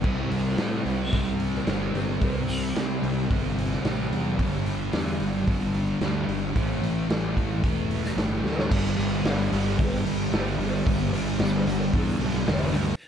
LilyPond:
<<
  \new Staff \with { instrumentName = "Distorted electric guitar" } { \clef bass \time 4/4 \key g \lydian \tempo 4 = 111 <c g c'>4 <c g c'>4 <c g c'>4 <c g c'>4 | <c g c'>4 <c g c'>4 <c g c'>4 <c g c'>4 | <g, d g>4 <g, d g>4 <g, d g>4 <g, d g>4 | <a, e a>4 <a, e a>4 <a, e a>4 <a, e a>4 |
<g, d g>8 <d g>8 <g, d g>8 <d g>8 <g, d g>8 <g, d g>8 <g, d g>8 <d g>8 | <g, d g>8 <d g>8 <g, d g>8 <d g>8 <g, d g>8 <g, d g>8 <g, d g>8 <d g>8 | }
  \new Staff \with { instrumentName = "Picked electric bass" } { \clef bass \time 4/4 \key g \lydian c,8 c,8 a,8 c,8 c,4 g,,8 g,,8 | c,8 c,8 c,8 c,8 g,,4 a,,8 e,8 | g,,8 g,,8 e,8 g,,8 g,,4 d,8 g,,8 | a,,8 a,,8 a,,8 a,,8 e,,4 g,,8 d,8 |
g,,8 g,,8 g,,8 g,,8 g,,8 g,,8 g,,8 g,,8 | g,,8 g,,8 g,,8 g,,8 e,8 b,,8 e,,8 d,8 | }
  \new DrumStaff \with { instrumentName = "Drums" } \drummode { \time 4/4 <cymc bd>8 hho8 <hho sn>8 hho8 <hho bd>8 hho16 sn16 <hho sn>8 hho8 | <hho bd>8 hho8 <hho sn>8 hho8 <hho bd>8 hho16 sn16 <hho sn>8 hho8 | <hho bd>8 hho8 <hho sn>8 hho8 <hho bd>8 hho8 <hho sn>8 hho8 | <hho bd>8 hho8 <hho sn>8 <hho bd>8 <hho bd>8 hho16 sn16 <hho sn>8 sn16 sn16 |
<cymc bd>8 hho8 <hho sn>8 hho8 <hho bd>8 hho8 <hho sn>8 hho8 | <hho bd>8 hho8 <hho sn>8 hho8 <hho bd>8 hho16 sn16 <hho sn>8 hho8 | }
>>